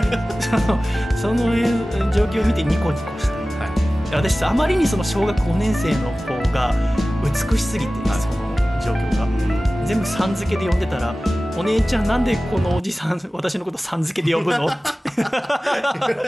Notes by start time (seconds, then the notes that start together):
0.00 A1 A2 F3 A3 C4 A4 F5, kick, closed hi-hat
0.04 F4
0.30 A1, closed hi-hat
0.42 C4 F4 A4 A5
0.56 A1 A2 F3 C4 F4 A4, snare, closed hi-hat
0.82 A2 F3 A3 C4 F4 A4, closed hi-hat
0.94 F4 A4 G5
0.99 C4
1.10 A1, kick, closed hi-hat
1.21 C4 F4 A4
1.36 F3 C4 F4 A4, closed hi-hat
1.47 F5
1.62 A1 A2 F3 A3 C4 F4 A4, snare, closed hi-hat
1.88 C2 F3 C4 F4 A4, closed hi-hat
2.01 E5
2.12 D3 F#3 A3 F#5
2.16 D2 D4 E4 F#4, kick, closed hi-hat
2.29 E5
2.43 D2, closed hi-hat
2.56 A3 D4 E4
2.67 D2 D3 F#3 D5, snare, closed hi-hat
2.71 A3 D4 E4
2.96 D3 F#3 A3 D4 E4 F#4, closed hi-hat
3.07 E4 C#5
3.13 A3 D4
3.19 D5
3.23 D2, kick, closed hi-hat
3.37 A3 D4 E4
3.46 F#3 C#5, closed hi-hat
3.51 A3 D4 E4
3.76 D2 D3 F#3 A3 D4 E4, snare, closed hi-hat
3.80 F#4
4.02 B1 F#3 A3 D4 E4, snare
4.17 floor tom
4.26 A2 E5, closed hi-hat
4.30 A1 E3 A3 B3 C#4 E4, kick
4.56 A1, closed hi-hat
4.66 E4 G5
4.72 B3 C#4
4.83 A1 A2 E3 B3 C#4 E4, snare, closed hi-hat
5.11 A2 E3 A3 B3 C#4 E4, closed hi-hat
5.22 B3 C#4 E4 F#5
5.37 A1, kick, closed hi-hat
5.51 B3 C#4 E4
5.64 E3 B3 C#4 E4, closed hi-hat
5.74 E5
5.90 A1 A2 E3 A3 B3 C#4 E4, snare, closed hi-hat
6.03 B3 C#4 E4
6.17 G1 E3 B3 C#4 E4, closed hi-hat
6.28 D5
6.40 A2 E3 B3 E5
6.45 A1 A3 C#4 E4, kick, closed hi-hat
6.55 E5
6.70 A1, closed hi-hat
6.84 B3 C#4 E4
6.95 A1 A2 E3 B3 C#4 E4 C#5, snare, closed hi-hat
7.24 A2 E3 A3 B3 C#4 E4, closed hi-hat
7.35 E4 D5
7.40 B3 C#4
7.49 A1 C#5, kick, closed hi-hat
7.65 B3 C#4 E4
7.77 E3 B3 C#4 E4 C#5, closed hi-hat
8.04 A1 A2 E3 A3 B3 C#4 E4, snare, closed hi-hat
8.17 B3 C#4 E4
8.30 G1 E3 B3 C#4 E4, closed hi-hat
8.57 A1 A2 F3 A3 C4 F4 F5, kick, closed hi-hat
8.84 A1, closed hi-hat
8.95 C4 F4 G5
9.00 A3
9.11 A1 A2 F3 A3 C4 F4, snare, closed hi-hat
9.37 F3 A3 C4 F4, closed hi-hat
9.41 A2
9.50 A3 C4 F4 F5
9.65 A1, kick, closed hi-hat
9.77 A3 C4 F4
9.90 F3 A3 C4 F4, closed hi-hat
10.03 E5
10.18 A1 A2 F3 A3 C4 F4, snare, closed hi-hat
10.32 A3 C4 F4
10.45 E2 F3 A3 C4 F4, closed hi-hat
10.56 D5
10.69 D2 D3 E5, kick, closed hi-hat
10.73 A3 D4 E4 F#4
10.81 F#5
10.99 D2, closed hi-hat
11.12 A3 E4 F#4
11.24 D#2 D3 A3 E4 E5, snare, closed hi-hat
11.28 F#4
11.52 D3 A3 D4 E4 F#4, closed hi-hat
11.65 A3 E4 F#4 D5
11.78 E1 E2 B2 E3 G#3 B3 G#4 E5, kick, closed hi-hat
11.92 E3 G#3 B3 G#4
12.03 E3 G#3 B3 G#4, closed hi-hat
12.30 E1 E2 B2 E3 G#3 B3 G#4, snare
12.43 E3 G#3 B3 G#4
12.56 G#1 E3 G#3 B3 G#4, mid tom
12.60 E2 B2 E3
12.71 floor tom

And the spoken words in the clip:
そのそのえ状況を見てニコニコしたい。はい。私あまりにその小学5年生の子が 美しすぎて、はい。その状況が、うん。全部さん付けで呼んでたら「お姉ちゃんなんでこのおじさん 私のことさん付けで呼ぶの?」っ